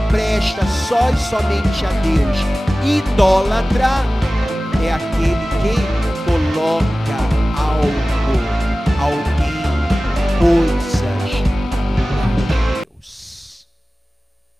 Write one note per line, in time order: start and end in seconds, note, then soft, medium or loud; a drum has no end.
0.00 0.48 A1 loud
0.00 0.11 E5 medium
0.09 1.39 A2 medium
0.09 0.54 F5 medium
0.09 kick loud
0.09 closed hi-hat soft
0.36 1.12 A3 medium
0.36 closed hi-hat medium
0.54 0.63 G5 medium
0.61 0.83 D2 medium
0.61 1.37 F4 medium
0.61 1.12 A5 loud
0.61 kick medium
0.61 snare loud
0.61 closed hi-hat medium
0.88 1.90 C4 medium
0.88 closed hi-hat medium
1.00 1.22 D2 medium
1.00 closed hi-hat medium
1.13 1.63 A3 medium
1.13 1.66 F5 loud
1.13 kick loud
1.13 closed hi-hat medium
1.38 1.60 D2 medium
1.38 1.90 F4 medium
1.38 closed hi-hat medium
1.64 1.90 A3 medium
1.64 2.16 E5 medium
1.64 kick loud
1.64 snare loud
1.64 closed hi-hat medium
1.76 1.88 A1 medium
1.90 2.54 G1 loud
1.90 2.14 G2 medium
1.90 closed hi-hat medium
2.03 closed hi-hat medium
2.15 3.45 G2 medium
2.15 2.64 D5 loud
2.15 kick loud
2.15 closed hi-hat medium
2.42 3.18 B3 medium
2.42 closed hi-hat medium
2.55 closed hi-hat medium
2.67 3.00 G2 medium
2.67 3.44 G4 medium
2.67 3.67 D5 medium
2.67 kick loud
2.67 snare loud
2.67 closed hi-hat medium
2.93 4.22 D4 medium
2.93 closed hi-hat medium
3.05 3.38 G1 medium
3.05 closed hi-hat medium
3.19 3.69 B3 medium
3.19 kick medium
3.19 closed hi-hat medium
3.44 3.68 F1 medium
3.44 3.95 G4 medium
3.44 closed hi-hat medium
3.70 3.94 G1 medium
3.70 4.22 B3 medium
3.70 kick loud
3.70 snare loud
3.70 closed hi-hat medium
3.96 4.19 A1 medium
3.96 4.22 G4 medium
3.96 closed hi-hat medium
4.22 4.43 A1 loud
4.22 6.28 A2 medium
4.22 4.46 E3 medium
4.22 4.46 A3 medium
4.22 4.47 C4 loud
4.22 4.74 C5 medium
4.22 kick medium
4.22 closed hi-hat medium
4.48 4.71 E3 medium
4.48 4.71 A3 medium
4.48 5.24 C4 medium
4.48 closed hi-hat medium
4.72 4.95 G1 medium
4.72 4.97 E3 medium
4.72 4.97 A3 medium
4.72 5.50 A4 medium
4.72 5.22 E5 medium
4.72 kick loud
4.72 snare loud
4.72 closed hi-hat medium
4.99 5.23 E3 medium
4.99 5.23 A3 medium
4.99 6.28 E4 medium
4.99 closed hi-hat medium
5.12 5.34 G1 medium
5.12 closed hi-hat medium
5.23 5.49 E3 medium
5.23 5.49 A3 medium
5.23 5.77 C4 medium
5.23 5.76 E5 loud
5.23 kick loud
5.23 closed hi-hat medium
5.51 5.72 G1 medium
5.51 5.75 E3 medium
5.51 5.75 A3 medium
5.51 6.02 A4 medium
5.51 closed hi-hat medium
5.74 6.01 E3 medium
5.74 6.01 A3 medium
5.74 6.54 C4 medium
5.74 6.01 C4 medium
5.74 6.03 D5 medium
5.74 kick loud
5.74 snare loud
5.74 closed hi-hat medium
5.89 6.11 A1 medium
6.01 6.26 E3 medium
6.01 6.26 A3 medium
6.01 6.79 A4 medium
6.01 6.54 C5 medium
6.01 closed hi-hat medium
6.15 closed hi-hat medium
6.28 6.50 E2 loud
6.28 7.57 A2 medium
6.28 6.53 E3 medium
6.28 6.53 A3 medium
6.28 6.53 C4 loud
6.28 kick loud
6.28 closed hi-hat medium
6.54 6.78 E3 medium
6.54 6.78 A3 medium
6.54 7.30 C4 medium
6.54 closed hi-hat medium
6.67 closed hi-hat medium
6.80 7.12 A2 medium
6.80 7.04 E3 medium
6.80 7.04 A3 medium
6.80 7.56 A4 medium
6.80 kick loud
6.80 snare loud
6.80 closed hi-hat medium
7.06 7.30 E3 medium
7.06 7.30 A3 medium
7.06 8.10 E4 medium
7.06 closed hi-hat medium
7.18 7.51 A1 medium
7.18 snare soft
7.18 closed hi-hat medium
7.31 7.55 E3 medium
7.31 7.55 A3 medium
7.31 7.82 C4 medium
7.31 kick loud
7.31 closed hi-hat medium
7.57 7.90 A1 medium
7.57 7.81 E3 medium
7.57 7.81 A3 medium
7.57 8.09 A4 medium
7.57 closed hi-hat medium
7.82 8.07 E3 medium
7.82 8.07 A3 medium
7.82 8.09 C4 medium
7.82 8.08 C4 loud
7.82 kick medium
7.82 snare loud
7.82 closed hi-hat medium
7.96 8.07 A1 medium
8.08 8.73 A1 loud
8.08 8.33 A2 medium
8.08 8.33 F3 medium
8.08 8.33 A3 medium
8.08 8.34 C4 medium
8.08 8.34 E5 medium
8.08 closed hi-hat medium
8.34 9.64 A2 medium
8.34 8.59 F3 medium
8.34 8.59 A3 medium
8.34 8.59 C4 loud
8.34 8.84 F5 loud
8.34 kick loud
8.34 closed hi-hat medium
8.60 8.84 F3 medium
8.60 8.84 A3 medium
8.60 9.37 C4 medium
8.60 closed hi-hat medium
8.86 9.08 D2 medium
8.86 9.10 F3 medium
8.86 9.10 A3 medium
8.86 9.63 A4 medium
8.86 9.36 A5 loud
8.86 kick loud
8.86 snare loud
8.86 closed hi-hat medium
9.12 9.36 F3 medium
9.12 9.36 A3 medium
9.12 10.16 F4 medium
9.12 closed hi-hat medium
9.25 9.47 D2 medium
9.25 closed hi-hat medium
9.38 9.62 F3 medium
9.38 9.62 A3 medium
9.38 9.89 C4 medium
9.38 9.63 F5 loud
9.38 kick loud
9.38 closed hi-hat medium
9.64 9.86 D2 medium
9.64 9.88 F3 medium
9.64 9.88 A3 medium
9.64 10.16 A4 medium
9.64 10.12 F5 loud
9.64 closed hi-hat medium
9.89 10.14 F3 medium
9.89 10.14 A3 medium
9.89 10.15 C4 medium
9.89 10.16 C4 medium
9.89 kick loud
9.89 snare loud
9.89 closed hi-hat medium
10.04 10.14 F#1 medium
10.16 10.81 G1 loud
10.16 10.41 G2 medium
10.16 10.40 B3 medium
10.16 10.40 D4 medium
10.16 10.41 G4 medium
10.16 10.42 D5 medium
10.16 closed hi-hat medium
10.29 closed hi-hat medium
10.41 11.72 G2 medium
10.41 10.66 B3 medium
10.41 10.66 D4 medium
10.41 10.66 G4 medium
10.41 11.45 B4 medium
10.41 kick loud
10.41 closed hi-hat medium
10.68 10.91 B3 medium
10.68 11.45 B3 medium
10.68 10.91 D4 medium
10.68 closed hi-hat medium
10.80 closed hi-hat medium
10.93 11.26 G2 medium
10.93 11.17 B3 medium
10.93 11.17 D4 medium
10.93 11.71 G4 medium
10.93 kick loud
10.93 snare loud
10.93 closed hi-hat medium
11.20 11.43 B3 medium
11.20 12.49 D4 medium
11.20 11.43 D4 medium
11.20 closed hi-hat medium
11.32 11.65 G1 medium
11.32 closed hi-hat medium
11.45 11.69 B3 medium
11.45 11.96 B3 medium
11.45 11.69 D4 medium
11.45 kick loud
11.45 closed hi-hat medium
11.71 12.04 G1 medium
11.71 11.95 B3 medium
11.71 11.95 D4 medium
11.71 12.22 G4 medium
11.71 closed hi-hat medium
11.97 12.22 B3 medium
11.97 12.49 B3 medium
11.97 12.22 D4 medium
11.97 12.22 G4 medium
11.97 kick loud
12.10 12.43 G1 medium
12.10 mid tom medium
12.23 12.47 B3 medium
12.23 12.47 D4 medium
12.23 12.49 G4 medium
12.23 mid tom medium
12.37 snare medium
12.49 12.71 A1 loud
12.49 12.84 A2 medium
12.49 12.74 E3 medium
12.49 12.74 A3 medium
12.49 12.74 C4 loud
12.49 12.84 C5 medium
12.49 kick loud
12.49 crash medium
12.75 12.84 E3 medium
12.75 12.84 A3 medium
12.75 12.84 C4 medium
12.75 closed hi-hat medium